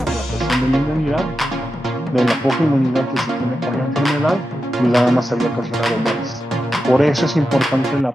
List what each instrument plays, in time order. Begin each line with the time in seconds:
0.07 acid bass A#2, synth drone A#2, supersaw synth A#3 C#4 F4, mid tom, crash, sub drop
0.29 acid bass A#2
0.40 acid bass F3, supersaw synth A#3 C#4 F4, mid tom
0.51 acid bass A#2, clap
0.63 acid bass C#3, mid tom
0.73 supersaw synth A#3 C#4 F4, acid bass C#4
0.85 acid bass A#2
0.96 mid tom
1.07 acid bass A#2
1.18 acid bass F3, supersaw synth A#3 C#4 F4, mid tom
1.29 acid bass A#2
1.40 acid bass C#3, clap
1.51 supersaw synth A#3 C#4 F4, acid bass C#4, mid tom
1.62 acid bass A#2
1.74 mid tom
1.84 acid bass A#2, supersaw synth A#3 C#4 F4
1.96 acid bass F3
2.07 acid bass A#2, mid tom
2.18 acid bass C#3, supersaw synth A#3 C#4 F4
2.29 acid bass C#4, clap, mid tom
2.40 acid bass A#2
2.51 supersaw synth A#3 C#4 F4, clap
2.62 acid bass A#2, mid tom
2.73 acid bass F3
2.85 acid bass A#2, mid tom
2.95 acid bass C#3, supersaw synth A#3 C#4 F4
3.07 acid bass C#4
3.18 acid bass A#2, clap, mid tom
3.29 supersaw synth A#3 C#4 F4
3.40 acid bass A#2, mid tom
3.51 acid bass F3
3.62 acid bass A#2, supersaw synth A#3 C#4 F4
3.74 acid bass C#3, mid tom
3.84 acid bass C#4
3.96 acid bass A#2, supersaw synth A#3 C#4 F4, mid tom
4.07 clap
4.18 acid bass A#2
4.29 acid bass F3, supersaw synth A#3 C#4 F4, mid tom
4.40 acid bass A#2
4.51 acid bass C#3, mid tom
4.62 acid bass C#4
4.73 acid bass A#2, supersaw synth A#3 C#4 F4
4.85 mid tom
4.96 acid bass A#2, clap
5.07 acid bass F3, supersaw synth A#3 C#4 F4, mid tom
5.18 acid bass A#2
5.29 acid bass C#3
5.40 supersaw synth A#3 C#4 F4, acid bass C#4, mid tom
5.51 acid bass A#2
5.62 mid tom
5.74 acid bass A#2, supersaw synth A#3 C#4 F4
5.84 acid bass F3, clap
5.96 acid bass A#2, mid tom
6.07 acid bass C#3, supersaw synth A#3 C#4 F4, clap
6.18 acid bass C#4, mid tom
6.29 acid bass A#2
6.51 acid bass A#2, supersaw synth A#3 C#4 F4, mid tom
6.62 acid bass A#2
6.73 acid bass A#3, clap, mid tom
6.85 supersaw synth A#3 C#4 F4, acid bass A#3
6.96 acid bass G#2
7.07 acid bass A#2, mid tom
7.18 acid bass A#2, supersaw synth A#3 C#4 F4, mid tom
7.40 acid bass A#2
7.51 acid bass F3, supersaw synth A#3 C#4 F4, mid tom
7.62 acid bass A#2, clap
7.74 acid bass C#3, mid tom
7.84 supersaw synth A#3 C#4 F4, acid bass C#4
7.96 acid bass A#2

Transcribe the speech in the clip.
por la cuestión de la inmunidad, de la poca inmunidad que se tiene por la enfermedad y nada más había ocasionado muertes. Por eso es importante la